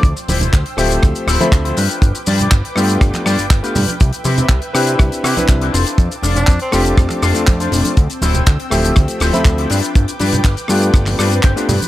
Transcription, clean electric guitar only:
\new Staff \with { instrumentName = "Clean electric guitar" } { \time 4/4 \key g \mixolydian \tempo 4 = 121 << { r1 | r1 | r1 | r1 |
r1 | r2 r8 d''8 g''4 | } \\ { r8 <e' f' g' c''>8 r8 <e' f' g' c''>8 r8 <e' f' g' c''>8 r16 <e' f' g' c''>16 <d' f' g' b'>8~ | <d' f' g' b'>16 r16 <d' f' g' d''>8 r8 <d' f' g' a'>8 r8 <d' f' g' d''>8 r16 <d' f' g' b'>8. | r8 <c' e' g' b'>8 r8 <c' e' g' b'>8 r8 <c' e' g' b'>8 r16 <c' e' g' b'>16 <d' f' a' c''>8~ | <d' f' a' c''>16 r16 <d' f' a' d''>8 r8 <d' f' a' b'>8 r8 <d' f' a' c''>8 r16 <d' f' a' c''>8. |
r8 <e' f' g' c''>8 r8 <e' f' g' c''>8 r8 <e' f' g' c''>8 r16 <e' f' g' c''>16 <d' f' g' b'>8~ | <d' f' g' b'>16 r16 <d' f' g' b'>8 r8 <d' f' g' b'>8 r8 <d' f' g' b'>8 r16 <d' f' g' b'>8. | } >> }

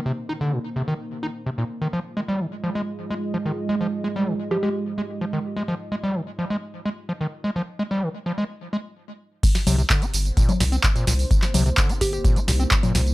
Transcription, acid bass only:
\new Staff \with { instrumentName = "Acid bass" } { \clef bass \time 4/4 \key c \minor \tempo 4 = 128 c16 r16 ees'16 d16 bes,16 r16 c16 ees16 r8 ees'16 r16 c16 bes,16 r16 ees16 | f16 r16 aes16 g16 ees16 r16 f16 aes16 r8 aes16 r16 f16 ees16 r16 aes16 | f16 r16 aes16 g16 ees16 r16 f16 aes16 r8 aes16 r16 f16 ees16 r16 aes16 | f16 r16 aes16 g16 ees16 r16 f16 aes16 r8 aes16 r16 f16 ees16 r16 aes16 |
f16 r16 aes16 g16 ees16 r16 f16 aes16 r8 aes16 r4 r16 | r8 c16 c16 d16 ees'16 r8 bes,16 c'16 bes,16 c'16 r16 bes,16 bes,16 r16 | r8 c16 c16 d16 ees'16 r8 bes,16 c'16 bes,16 c'16 r16 bes,16 bes,16 r16 | }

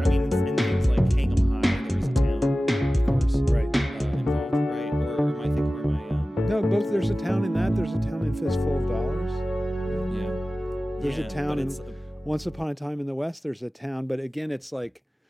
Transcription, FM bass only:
\new Staff \with { instrumentName = "FM bass" } { \clef bass \time 4/4 \key fis \minor \tempo 4 = 114 fis,,16 r16 fis,16 r8 fis,,16 r16 fis,16 r16 fis,,16 fis,,16 r16 fis,,16 r16 fis,,16 r16 | cis,16 r16 cis16 r8 cis,16 r16 cis16 r16 cis,16 cis,16 r16 cis,16 r16 cis,16 r16 | d,16 r16 d16 r8 d,16 r16 d16 r16 d,16 d,16 r16 d,16 r16 d,16 r16 | a,,16 r16 a,16 r8 a,,16 r16 a,16 r16 a,,16 a,,16 r16 a,,16 r16 a,,16 r16 |
fis,,1~ | fis,,1 | }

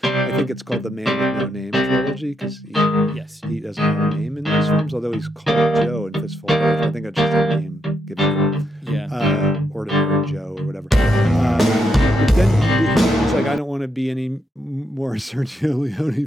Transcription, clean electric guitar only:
\new Staff \with { instrumentName = "Clean electric guitar" } { \clef bass \time 4/4 \key g \mixolydian \tempo 4 = 88 <c g c'>8 <c g>8 <c g>8 <c g c'>8 <c g>8 <c g c'>8 <c g>8 <c g>8 | <aes, ees aes>8 <aes, ees>8 <aes, ees>8 <aes, ees aes>8 r8 <aes, ees aes>8 <aes, ees>8 <aes, ees>8 | <ees g bes>8 <ees g>8 <ees g>8 <ees g bes>8 <ees g>8 <ees g bes>8 <ees g>8 <ees g>8 | <g, d g>8 <g, d>8 <g, d>8 <g, d g>8 d8 <g, d g>8 d8 <g, d>8 |
<c g c'>8 r8 <c g>8 <c g c'>8 g8 <c g c'>8 <c g>8 <c g>8 | }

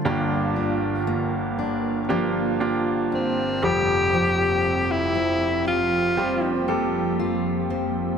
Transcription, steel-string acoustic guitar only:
\new Staff \with { instrumentName = "Steel-string acoustic guitar" } { \time 4/4 \key g \dorian \tempo 4 = 59 <g, g'>8 d'8 bes8 d'8 f8 g'8 d'8 f8 | <f g'>4 c'8 f'8 c'8 g'8 f'8 c'8 | }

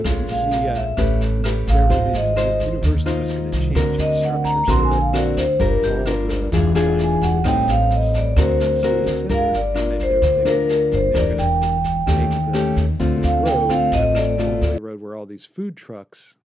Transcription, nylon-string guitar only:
\new Staff \with { instrumentName = "Nylon-string guitar" } { \time 4/4 \key g \minor \tempo 4 = 130 << { <aes des' f'>2 <cis' g' b'>4 <cis' g' b'>4 | <ees' f' c''>4 <ees' f' c''>4 r8 <ees' f' c''>4. | <c' fis' ais'>2 <c' fis' ais'>8 r8 <c' fis' ais'>8 r8 | <d' f' bes'>4 <d' f' bes'>4 <d' f' gis'>8 <d' f' gis'>4. |
<g c' ees'>2 <c' fis' ais'>4 <c' fis' ais'>4 | <d' f' bes'>8 r8 <d' f' bes'>4. <d' f' bes'>4. | <d' g' bes'>4. r8 <a des' g'>8 r8 <a des' g'>8 r8 | <a c' f'>4. <a c' f'>4. <a c' f'>4 | } \\ { bes,2 a2 | aes2 ees2 | d2 d2 | g2 e2 |
a,2 d2 | g2 d2 | e2 ees2 | d2 a,2 | } >> }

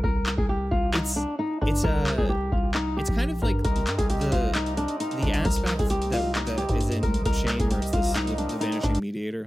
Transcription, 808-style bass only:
\new Staff \with { instrumentName = "808-style bass" } { \clef bass \time 4/4 \key c \minor \tempo 4 = 133 c,8. c,8. c,4~ c,16 r8. g,8 | c,8. c,8. c,4~ c,16 bes,,8. g,8 | c,8 g,16 c,8. c,4~ c,16 r8. c,8 | c,8. c,2 g,8. c,8 |
c,8. c,8. c,4~ c,16 r8. g,8 | }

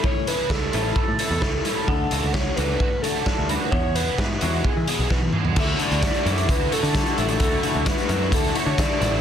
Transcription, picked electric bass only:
\new Staff \with { instrumentName = "Picked electric bass" } { \clef bass \time 4/4 \key d \lydian \tempo 4 = 130 r4 cis,8 a,,8 r16 a,16 r16 e,16 r4 | d,8 cis,16 cis,8. cis,8 r4 r16 d,8 r16 | e,4 gis,8 e,8 r16 e16 r16 b,,16 b,,8 r8 | d,8 r16 d,8 r16 fis,8 d,8 r16 d8 r16 a,,8 |
d,8 r16 d,8 r16 fis,8 d,8 r16 d8 r16 a,,8 | }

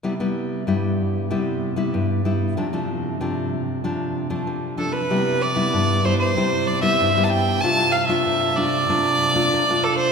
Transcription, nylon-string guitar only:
\new Staff \with { instrumentName = "Nylon-string guitar" } { \time 4/4 \key c \major \tempo 4 = 95 << { <g b e'>16 <g b e'>8. <g b e'>4 <g b e'>8. <g b e'>8. <g b e'>8 | <f a d'>16 <f a d'>8. <f a d'>8. r16 <f a d'>8. <f a d'>8. <f a d'>16 r16 | <g b e'>8 r16 <g b e'>8. <g b e'>8 <g e'>8. <g b e'>8 <g b e'>8. | <a d' f'>8 r16 <a d' f'>8. <a d' f'>16 r16 <a d' f'>8. <a d' f'>8 <a d' f'>8. | } \\ { c4 g,4 c4 g,4 | c4 c4 c4 c4 | c4 g,4 c4 g,4 | c4 c4 c4 c4 | } >> }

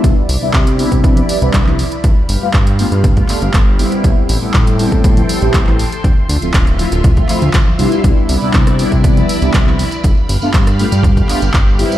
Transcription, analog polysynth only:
\new Staff \with { instrumentName = "Analog polysynth" } { \time 4/4 \key c \major \tempo 4 = 120 <g b d' e'>8 r16 <g b d' e'>8. <g b d' e'>4~ <g b d' e'>16 <g b d' e'>8 <g b d' e'>16 r8 | r8. <a b d' f'>16 r8 <a b d' f'>16 r8 <a b d' f'>16 <a b d' f'>16 r8. <g b c' e'>8~ | <g b c' e'>8. <g b c' e'>8. <g b c' e'>4~ <g b c' e'>16 <g b c' e'>8 <g b c' e'>16 r8 | r8. <f a c' e'>16 r8 <f a c' e'>16 r8 <f a c' e'>16 <f a c' e'>16 r8. <g b d' e'>8~ |
<g b d' e'>8. <g b d' e'>8. <g b d' e'>4~ <g b d' e'>16 <g b d' e'>8 <g b d' e'>16 r8 | r8. <a b d' f'>16 r8 <a b d' f'>16 r8 <a b d' f'>16 <a b d' f'>16 r8. <g b c' e'>8 | }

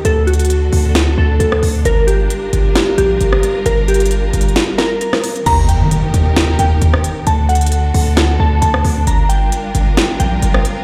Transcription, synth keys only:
\new Staff \with { instrumentName = "Synth keys" } { \time 4/4 \key g \minor \tempo 4 = 133 a'8 fis'2 a'8 a'4 | bes'8 g'2 g'4. | bes'8 g'2 bes'8 bes'4 | bes''8 g''2 g''4. |
a''8 fis''2 a''8 a''4 | bes''8 g''2 g''4. | }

